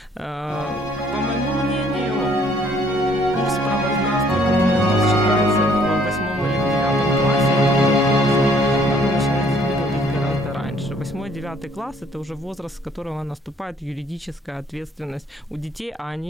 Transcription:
0.48 double bass section C#2, cello section C#2, timpani C#3, french horn section F3 C#4, viola section C#4, bassoon F4, clarinet F4, violin section F4 G#5, oboe C#5, flute G#5
0.99 bassoon C#4, oboe F5
1.23 oboe D#5
1.46 oboe C#5
1.94 french horn section F#3, bassoon F#4, clarinet F#4, violin section F#4 F#5, oboe A#4, flute F#5
2.17 oboe D#5
2.41 oboe C#5
2.64 oboe C5
2.87 oboe A#4
3.34 cello section C#2, double bass section C#2, timpani C#3, french horn section F3 C#4, viola section C#4, bassoon F4, violin section F4 G#5, clarinet F4, oboe C#5, flute G#5
3.82 bassoon C#4, oboe F5
4.05 oboe D#5
4.28 double bass section F#1, cello section F#2, french horn section F#3 A#3, viola section A#3, violin section F#4 F#5, clarinet F#4, oboe C#5, flute A#5
4.78 double bass section G#1, cello section G#2, viola section G#3, violin section D#4, french horn section D#4, oboe C#5, flute D#6
5.04 oboe F5
5.29 bassoon D#4, oboe D#5
5.55 oboe C#5
5.82 bassoon D#4, oboe C5
6.37 double bass section C#2, timpani C#3, bassoon C#3, cello section C#3, french horn section G#3 F4, viola section G#3, violin section C#4 F5, clarinet F4, oboe C#5, flute G#5
6.44 timpani C#3
6.50 timpani C#3
6.57 timpani C#3
6.64 timpani C#3
6.70 timpani C#3
6.78 timpani C#3
6.85 timpani C#3
6.91 timpani C#3
6.98 timpani C#3
7.04 timpani C#3
7.11 timpani C#3
7.18 timpani C#3
7.24 timpani C#3
7.31 timpani C#3
7.37 timpani C#3
7.44 timpani C#3
7.51 timpani C#3
7.58 timpani C#3
7.65 timpani C#3
7.72 timpani C#3
7.79 timpani C#3
7.85 timpani C#3
7.92 timpani C#3
7.98 timpani C#3
8.05 timpani C#3
8.12 timpani C#3
8.18 timpani C#3
8.25 timpani C#3
8.31 timpani C#3
8.38 timpani C#3
8.44 timpani C#3
8.51 timpani C#3
8.57 timpani C#3
8.65 timpani C#3
8.72 timpani C#3
8.79 timpani C#3
8.86 timpani C#3
8.94 timpani C#3
9.00 timpani C#3
9.07 timpani C#3
9.14 timpani C#3
9.20 timpani C#3
9.27 timpani C#3
9.33 timpani C#3
9.40 timpani C#3
9.48 timpani C#3
9.54 timpani C#3
9.61 timpani C#3
9.68 timpani C#3
9.75 timpani C#3
9.82 timpani C#3
9.89 timpani C#3
9.95 timpani C#3
10.02 timpani C#3
10.08 timpani C#3
10.15 timpani C#3
10.22 timpani C#3
10.29 timpani C#3
10.36 timpani C#3
10.43 timpani C#3
10.50 timpani C#3
10.56 timpani C#3
10.64 timpani C#3
10.70 timpani C#3
10.77 timpani C#3
10.84 timpani C#3
10.91 timpani C#3
10.97 timpani C#3

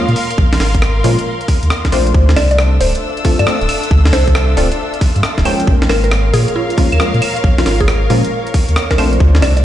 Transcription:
Already playing: string section A#4 F5 C6
0.08 sub bass A#2, closed hi-hat
0.16 open hi-hat
0.31 closed hi-hat
0.38 sub bass A#1, kick
0.53 snare, open hi-hat
0.60 sub bass G#1, snare, open hi-hat
0.75 kick, closed hi-hat
0.82 cross-stick
1.04 sub bass A#2, synth stab F3 G#3 A#3 C#4 F4, open hi-hat
1.19 closed hi-hat
1.41 closed hi-hat
1.48 kick, open hi-hat
1.63 sub bass D#2, closed hi-hat
1.70 cross-stick
1.85 kick, snare, closed hi-hat
1.92 sub bass A#1, synth stab A3 C4 D4 F4 C5, open hi-hat
2.07 closed hi-hat
2.14 sub bass D2, string section D4, string machine E5 F5 A5 C6, kick
2.29 snare
2.36 sub bass C2, string section A4, synth pluck D5, snare, open hi-hat, claves
2.51 synth pluck D5, closed hi-hat
2.59 cross-stick
2.64 string section E6
2.81 sub bass D1, synth pluck C5, open hi-hat
2.95 closed hi-hat
3.17 closed hi-hat
3.25 synth stab A3 C4 D4 F4 A4, kick, open hi-hat
3.39 sub bass G2, synth pluck D5, closed hi-hat, claves
3.47 synth stab A3 C4 D4 F4 A4, cross-stick
3.61 sub bass D1, closed hi-hat
3.69 open hi-hat, claves
3.83 closed hi-hat
3.91 sub bass D2, kick
4.05 snare, open hi-hat
4.13 sub bass C2, synth pluck C5, snare, open hi-hat
4.28 kick, closed hi-hat
4.35 cross-stick
4.57 sub bass D1, synth stab A3 C4 D4 F4 A4, open hi-hat
4.72 closed hi-hat
4.94 closed hi-hat
5.01 kick, open hi-hat
5.16 sub bass G2, closed hi-hat
5.23 cross-stick
5.38 sub bass D1, kick, snare, closed hi-hat
5.45 synth stab F3 G#3 A#3 C#4 G5, open hi-hat, claves
5.60 closed hi-hat
5.67 sub bass A#1, string section A#4, string machine C#5, kick
5.82 snare
5.89 sub bass G#1, synth pluck A#4, string section F5, snare, open hi-hat, claves
6.04 synth pluck A#4, closed hi-hat
6.12 cross-stick
6.33 sub bass A#2, synth pluck G#4, open hi-hat
6.48 closed hi-hat
6.56 synth pluck F4
6.70 closed hi-hat
6.78 synth stab F3 G#3 A#3 C#4 F4, kick, open hi-hat
6.92 sub bass D#2, closed hi-hat, claves
7.00 synth stab F3 G#3 A#3 C#4 F4, cross-stick
7.14 sub bass A#2, closed hi-hat
7.22 open hi-hat, claves
7.36 closed hi-hat
7.44 sub bass A#1, string machine C#6, kick
7.58 synth pluck F4, snare, open hi-hat
7.66 sub bass G#1, synth pluck F4, snare, open hi-hat
7.80 synth pluck G#4, kick, closed hi-hat
7.88 cross-stick
8.10 sub bass A#2, synth stab F3 G#3 A#3 C#4 F4, open hi-hat
8.25 closed hi-hat
8.47 closed hi-hat
8.54 kick, open hi-hat
8.69 sub bass D#2, closed hi-hat
8.76 cross-stick
8.91 synth pluck A#4, kick, snare, closed hi-hat
8.98 sub bass A#1, synth stab A3 C4 D4 F4 C5, open hi-hat, claves
9.13 closed hi-hat
9.20 sub bass D2, string section D4, string machine E5 A5 C6, kick
9.35 string section E6, snare
9.42 sub bass C2, string section A4, synth pluck D5, snare, open hi-hat, claves
9.57 synth pluck D5, closed hi-hat

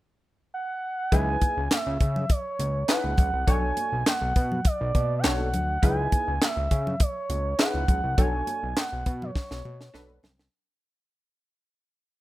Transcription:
0.54 soft synth lead F#5
1.12 analog synth bass C#2, analog polysynth D#4 E4 G#4 B4, soft synth lead G#5, kick, closed hi-hat, muted conga, low conga
1.41 kick, closed hi-hat, muted conga, high conga
1.57 analog synth bass C#2
1.71 soft synth lead E5, snare, clap, closed hi-hat, muted conga, high conga
1.87 analog synth bass C#2
2.00 analog synth bass C#3, kick, closed hi-hat, muted conga
2.16 low conga
2.30 soft synth lead C#5, kick, closed hi-hat
2.59 analog synth bass C#2, closed hi-hat, muted conga, high conga
2.88 analog polysynth D#4 E4 G#4 B4, soft synth lead F#5, snare, clap, closed hi-hat, muted conga
3.04 analog synth bass C#2, high conga
3.18 analog synth bass C#2, kick, closed hi-hat, muted conga, low conga
3.33 analog synth bass C2
3.47 analog synth bass B1, analog polysynth D4 F#4 A4 C#5, soft synth lead G#5, kick, closed hi-hat, muted conga, low conga
3.77 closed hi-hat, muted conga, high conga
3.92 analog synth bass B1
4.06 soft synth lead F#5, snare, clap, closed hi-hat, muted conga, high conga
4.21 analog synth bass B1
4.36 analog synth bass B2, kick, closed hi-hat, muted conga
4.52 low conga
4.65 soft synth lead D5, kick, closed hi-hat
4.81 analog synth bass B1
4.95 analog synth bass B2, kick, closed hi-hat, muted conga, high conga
5.19 soft synth lead G#5
5.24 analog synth bass B1, analog polysynth D4 F#4 A4 C#5, soft synth lead F#5, snare, clap, closed hi-hat
5.40 high conga
5.53 analog synth bass D2, closed hi-hat, muted conga, low conga
5.82 analog synth bass C#2, analog polysynth D#4 E4 G#4 B4, soft synth lead G#5, kick, closed hi-hat, muted conga, low conga
6.12 kick, closed hi-hat, muted conga, high conga
6.28 analog synth bass C#2
6.42 soft synth lead E5, snare, clap, closed hi-hat, high conga
6.57 analog synth bass C#2
6.71 analog synth bass C#3, kick, closed hi-hat, muted conga
6.87 low conga
7.00 soft synth lead C#5, kick, closed hi-hat, muted conga
7.30 analog synth bass C#2, closed hi-hat, high conga
7.59 analog polysynth D#4 E4 G#4 B4, soft synth lead F#5, snare, clap, closed hi-hat, muted conga
7.74 analog synth bass C#2, high conga
7.88 analog synth bass C#2, kick, closed hi-hat, low conga
8.04 analog synth bass C2
8.18 analog synth bass B1, analog polysynth D4 F#4 A4 C#5, soft synth lead G#5, kick, closed hi-hat, muted conga, low conga
8.47 closed hi-hat, muted conga, high conga
8.63 analog synth bass B1
8.77 soft synth lead F#5, snare, clap, closed hi-hat, high conga
8.93 analog synth bass B1
9.06 analog synth bass B2, kick, closed hi-hat
9.22 soft synth lead C#5, low conga
9.36 kick, snare
9.51 analog synth bass B1, snare
9.65 analog synth bass B2, high conga
9.81 snare
9.94 analog synth bass B1, analog polysynth D4 F#4 A4 B4, snare, muted conga
10.10 high conga
10.23 analog synth bass C2, snare, muted conga, low conga
10.39 snare

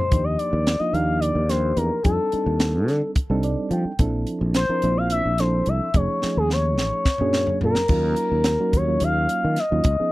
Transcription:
Already playing: analog synth lead C5
0.11 fretless electric bass D#2, reed electric piano F3 A#3 D4 D#4 G4, kick, closed hi-hat
0.24 analog synth lead D#5
0.38 analog synth lead D5, closed hi-hat
0.53 fretless electric bass D#2
0.67 snare, closed hi-hat
0.79 reed electric piano F3 A#3 D4 D#4 F4, analog synth lead D#5, muted fretless electric bass stroke
0.93 fretless electric bass D#2, reed electric piano F3 A#3 D4 D#4 G4, analog synth lead F5, closed hi-hat
1.20 analog synth lead D5, closed hi-hat
1.35 fretless electric bass D#2
1.48 reed electric piano F3 A#3 D4 D#4 G4, analog synth lead C5, snare, closed hi-hat
1.77 fretless electric bass E2, analog synth lead A#4, closed hi-hat
2.04 fretless electric bass F2, reed electric piano G3 C4 D4 D#4 A4, analog synth lead A4, kick, closed hi-hat
2.32 reed electric piano G3 C4 D4 D#4 A4, muted fretless electric bass stroke, closed hi-hat
2.46 fretless electric bass D#2
2.60 snare, closed hi-hat
2.88 fretless electric bass D3, snare, closed hi-hat
3.16 muted fretless electric bass stroke, kick, closed hi-hat
3.30 fretless electric bass C2, reed electric piano G3 C4 D4 D#4 A4
3.43 reed electric piano D5, closed hi-hat
3.71 fretless electric bass F3, reed electric piano G5, closed hi-hat
3.85 muted fretless electric bass stroke
3.99 fretless electric bass A#1, reed electric piano F3 C4 D4 E4 A4, kick, closed hi-hat
4.27 closed hi-hat
4.41 fretless electric bass A#1
4.54 analog synth lead C5, snare, closed hi-hat
4.69 reed electric piano F3 C4 D4 E4 A#4
4.82 fretless electric bass A#1, reed electric piano F3 C4 D4 E4 C5, closed hi-hat
4.97 analog synth lead F5
5.10 analog synth lead E5, closed hi-hat
5.26 fretless electric bass A#1
5.38 reed electric piano F3 C4 D4 E4 A4, analog synth lead C5, snare, closed hi-hat
5.66 fretless electric bass C2, analog synth lead E5, closed hi-hat
5.94 fretless electric bass F1, reed electric piano F3 A3 C#4 D#4 G#4, analog synth lead C#5, kick, closed hi-hat
6.22 reed electric piano F3 A3 C#4 D#4 G#4, muted fretless electric bass stroke, snare
6.37 fretless electric bass D#2, analog synth lead G#4
6.50 analog synth lead C#5, snare
6.78 fretless electric bass A1, snare
7.05 muted fretless electric bass stroke, kick, snare
7.18 fretless electric bass F#2, reed electric piano F#3 A#3 C#4 D4 G#4, mid tom
7.33 snare
7.47 floor tom
7.61 fretless electric bass A#2, analog synth lead A#4, floor tom
7.75 muted fretless electric bass stroke, snare
7.88 fretless electric bass D#2, reed electric piano F#3 A#3 C#4 D#4 F4, kick, crash
8.16 closed hi-hat
8.32 fretless electric bass D#2
8.44 snare, closed hi-hat
8.60 reed electric piano F#3 A#3 C#4 D#4 F#4
8.73 fretless electric bass D#2, analog synth lead C#5, kick, closed hi-hat
8.87 reed electric piano F#3 A#3 C#4 D#4 F4
9.00 fretless electric bass D#2, analog synth lead F5, closed hi-hat
9.29 closed hi-hat
9.45 fretless electric bass D#3
9.56 analog synth lead D#5, snare, closed hi-hat
9.71 fretless electric bass D#2, reed electric piano F#3 A#3 C#4 D#4 F4
9.84 fretless electric bass C#2, kick, closed hi-hat
9.99 reed electric piano F3 B3 C#4 D#4 G#4

